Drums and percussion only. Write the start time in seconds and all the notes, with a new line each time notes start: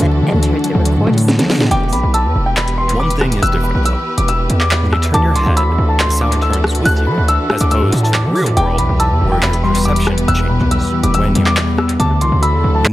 0.43 closed hi-hat
0.64 closed hi-hat
0.85 closed hi-hat
1.18 closed hi-hat
1.28 snare
1.39 snare, closed hi-hat
1.50 snare, open hi-hat
1.60 snare
1.71 closed hi-hat
1.93 closed hi-hat
2.14 closed hi-hat
2.57 clap, closed hi-hat
2.68 closed hi-hat
2.89 closed hi-hat
3.10 closed hi-hat
3.21 cross-stick
3.32 closed hi-hat
3.43 closed hi-hat
3.85 closed hi-hat
4.18 closed hi-hat
4.28 closed hi-hat
4.50 closed hi-hat
4.61 clap
4.71 clap
4.93 cross-stick
5.03 closed hi-hat
5.14 closed hi-hat
5.36 closed hi-hat
5.57 closed hi-hat
6.00 clap, closed hi-hat
6.10 closed hi-hat
6.32 closed hi-hat
6.53 closed hi-hat
6.64 cross-stick
6.75 closed hi-hat
6.85 closed hi-hat
7.28 closed hi-hat
7.50 cross-stick
7.61 closed hi-hat
7.71 closed hi-hat
7.92 closed hi-hat
8.14 clap
8.36 open hi-hat
8.46 closed hi-hat
8.57 closed hi-hat
8.78 closed hi-hat
9.00 closed hi-hat
9.43 clap, closed hi-hat
9.53 closed hi-hat
9.75 closed hi-hat
9.96 closed hi-hat
10.07 cross-stick
10.18 closed hi-hat
10.28 closed hi-hat
10.71 closed hi-hat
11.03 closed hi-hat
11.14 closed hi-hat
11.35 closed hi-hat
11.46 clap
11.57 clap
11.78 cross-stick
11.89 closed hi-hat
12.00 closed hi-hat
12.21 closed hi-hat
12.43 closed hi-hat